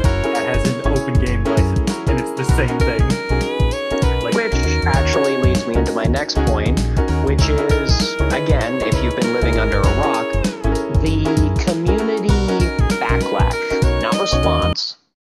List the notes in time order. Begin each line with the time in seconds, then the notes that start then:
0.04 F#1 C#4 E4 F#4 A#4 C#5, kick, closed hi-hat, tambourine
0.24 C#4 E4 G#4 A#4, closed hi-hat
0.35 closed hi-hat, tambourine
0.54 F#1, closed hi-hat
0.65 muted fingered electric bass stroke, snare, closed hi-hat, tambourine
0.84 G#1 C#4 E4 G#4 C#5, closed hi-hat
0.96 closed hi-hat, tambourine
1.15 F#1, kick, closed hi-hat
1.26 F#1, closed hi-hat, tambourine
1.45 C#4 E4 F#4 G#4 A#4, closed hi-hat
1.57 F#2, kick, closed hi-hat, tambourine
1.76 kick, closed hi-hat
1.87 C#4 E4 F#4 A#4, snare, closed hi-hat, tambourine
2.07 C#4 E4 G#4 A#4, kick, closed hi-hat
2.18 closed hi-hat
2.37 C#4 E4 F#4 A#4, closed hi-hat
2.49 B1 B3 D#4 F#4 A#4, kick, closed hi-hat, tambourine
2.68 C#4 D#4 F#4 A#4, closed hi-hat
2.80 A#4, kick, closed hi-hat, tambourine
2.99 A#1 G#4, kick, closed hi-hat
3.10 A#4, snare, closed hi-hat, tambourine
3.29 B1 C#4 D#4 F#4 G#4, closed hi-hat
3.41 B4, snare, closed hi-hat, tambourine
3.60 A#1, kick, closed hi-hat
3.71 C#5, closed hi-hat, tambourine
3.91 C#4 D#4 F#4 A#4, muted fingered electric bass stroke, closed hi-hat
4.02 B1 B3 D#4 F#4 A#4 B4, kick, closed hi-hat, tambourine
4.21 closed hi-hat
4.32 A#4, snare, closed hi-hat, tambourine
4.52 B1 C#4 D#4 F#4 A#4, closed hi-hat
4.63 D#2 C#4 D#4 F#4 A#4, closed hi-hat
4.82 E2, closed hi-hat
4.94 D#2 C#4 D#4 F#4 A#4 C#5, kick, closed hi-hat, tambourine
5.13 C#4 D#4 F#4 C#5, closed hi-hat
5.24 closed hi-hat, tambourine
5.43 F#2, kick, closed hi-hat
5.55 muted fingered electric bass stroke, snare, closed hi-hat, tambourine
5.74 C#2 C#4 D#4 F#4 A#4, closed hi-hat
5.86 open hi-hat, tambourine
6.05 D#2, kick, closed hi-hat
6.16 closed hi-hat, tambourine
6.35 C#2 C#4 D#4 F#4 G#4 A#4, closed hi-hat
6.47 D#2, kick, closed hi-hat, tambourine
6.66 D#2, kick, closed hi-hat
6.77 A#1, snare, closed hi-hat, tambourine
6.97 C#4 D#4 F#4 A#4, kick, closed hi-hat
7.08 D#2 C#4 D#4 F#4 A#4, open hi-hat
7.27 D2, closed hi-hat
7.38 C#2 C#4 D#4 E4 A#4, kick, closed hi-hat, tambourine
7.58 D#4 E4 G#4 A#4, closed hi-hat
7.69 A#4, kick, closed hi-hat, tambourine
7.89 A#1 G#4, kick, closed hi-hat
8.00 A#4, muted fingered electric bass stroke, snare, closed hi-hat, tambourine
8.19 C#2 D#4 E4 G#4 C#5, closed hi-hat
8.30 B4, snare, closed hi-hat, tambourine
8.49 A#1, kick, closed hi-hat
8.58 C5, closed hi-hat, tambourine
8.63 C#5
8.80 D#4 E4 G#4 C#5, muted fingered electric bass stroke, closed hi-hat
8.92 C#2 C#4 D#4 E4 A#4 B4, kick, closed hi-hat, tambourine
9.11 closed hi-hat
9.22 A#4, snare, closed hi-hat, tambourine
9.42 C#2 D#4 E4 G#4 A#4, closed hi-hat
9.53 G#1, closed hi-hat
9.72 G1, closed hi-hat
9.83 F#1 C#4 E4 F#4 A#4 C#5, kick, closed hi-hat, tambourine
10.03 C#4 E4 G#4 A#4, closed hi-hat
10.14 closed hi-hat, tambourine
10.33 F#1, closed hi-hat
10.44 muted fingered electric bass stroke, snare, closed hi-hat, tambourine
10.64 G#1 C#4 E4 G#4 A4, closed hi-hat
10.72 A#4, closed hi-hat, tambourine
10.95 F#1, kick, closed hi-hat
11.06 F#1, closed hi-hat, tambourine
11.25 C#4 E4 F#4 G#4 A#4, closed hi-hat
11.37 F#2, kick, closed hi-hat, tambourine
11.56 kick, closed hi-hat
11.67 snare, closed hi-hat, tambourine
11.87 C#4 E4 G#4 A#4, kick, closed hi-hat
11.98 C#4 E4 F#4 A#4, closed hi-hat
12.17 closed hi-hat
12.28 B1 B3 D#4 F#4 A#4, kick, closed hi-hat, tambourine
12.48 C#4 D#4 F#4 A#4, closed hi-hat
12.60 A#4, kick, closed hi-hat, tambourine
12.79 A#1 G#4, kick, closed hi-hat
12.90 A#4, snare, closed hi-hat, tambourine
13.09 B1 C#4 D#4 F#4 A#4, closed hi-hat
13.21 B4, snare, closed hi-hat, tambourine
13.40 A#1, kick, closed hi-hat
13.51 A#4, closed hi-hat, tambourine
13.70 C#4 D#4 F#4 A#4, muted fingered electric bass stroke, closed hi-hat
13.82 B1 B3 D#4 F#4 A#4 C#5, kick, closed hi-hat, tambourine
14.01 closed hi-hat
14.12 D#5, snare, closed hi-hat, tambourine
14.31 B1 C#4 D#4 F#4 C#5, closed hi-hat
14.43 D#2 C#4 D#4 F#4 A#4, closed hi-hat
14.62 E2, closed hi-hat